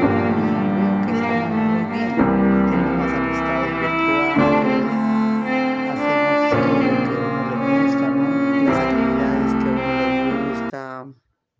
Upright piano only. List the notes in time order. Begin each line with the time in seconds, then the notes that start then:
0.00 G1 G2 A#2 F3 D4 G4
2.17 C2 C3 E3 A#3 C4
2.21 G4
4.36 D2 D3 A3 C4 F4
6.50 A#1 A#2 C#3 A#3 C5
6.54 F4
8.65 C2 C3 E3 G3
8.70 E4